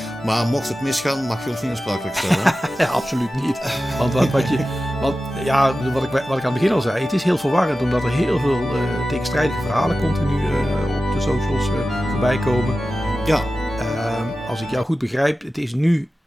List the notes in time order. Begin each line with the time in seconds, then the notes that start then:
0.06 F#5
0.19 E5
0.32 D4 F#5
0.45 D5
0.58 A3 F#4
0.70 A5
0.83 D4 F#5
0.96 D5
1.09 F#5
1.22 E5
1.34 D4 F#5
1.48 D5
1.61 D2 D3 E5
1.74 G5
1.86 G3 B5
2.00 E5
2.12 B5
2.25 A5
2.37 G3 B5
2.49 E5
2.62 D2 D3 B4
2.75 G5
2.87 G3 B5
3.00 E5
3.14 B5
3.27 A5
3.40 G3 B5
3.52 E5
3.64 C#2 C#3 E5
3.78 A5
3.90 A3 E5
4.03 A4
4.16 A5
4.29 G5
4.42 A3 A5
4.54 E5
4.66 C#2 C#3 A4
4.80 A5
4.92 A3 E5
5.05 A4
5.18 A5
5.31 G5
5.44 A3 A5
5.56 E5
5.69 D2 D3 D5
5.82 F#5
5.95 D4 A5
6.07 D5
6.20 A5
6.32 G5
6.45 D4 A5
6.58 D5
6.70 A3 A4
6.82 F#5
6.96 D4 A5
7.08 D5
7.21 A5
7.34 G5
7.47 D4 A5
7.59 D5
7.71 B1 B2 D5
7.85 F#5
7.97 B3 B5
8.10 D5
8.23 B5
8.35 A5
8.48 B3 B5
8.61 D5
8.73 F#3 B4
8.86 F#5
8.98 B3 B5
9.11 D5
9.24 B5
9.36 A5
9.48 B3 B5
9.62 D5
9.74 G1 G2 D5
9.87 F#5
9.99 B3 B5
10.12 D5
10.25 B5
10.37 A5
10.50 B3 B5
10.62 D5
10.75 D3 B4
10.87 F#5
11.01 B3 B5
11.14 D5
11.26 B5
11.38 A5
11.51 B3 B5
11.64 D5
11.76 G#1 G#2 D5
11.89 F5
12.02 B3 B5
12.15 D5
12.27 B5
12.40 A5
12.52 B3 B5
12.65 D5
12.77 A1 A2 C#5
12.90 G5
13.03 B3 B5
13.16 C#5
13.30 B5
13.43 A5
13.55 B3 B5
13.68 C#5
13.82 D2 D3 D5
13.95 F#5
14.08 A3 A5
14.22 D5
14.35 A5
14.48 G5
14.61 A3 A5
14.75 D5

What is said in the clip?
Maar mocht het misgaan, mag je ons niet aansprakelijk stellen. ja, absoluut niet. Want wat, wat je... Want ja, wat ik, wat ik aan het begin al zei, het is heel verwarrend omdat er heel veel uh, tegenstrijdige verhalen continu uh, op de socials voorbij komen. Ja. als ik jou goed begrijp, het is nu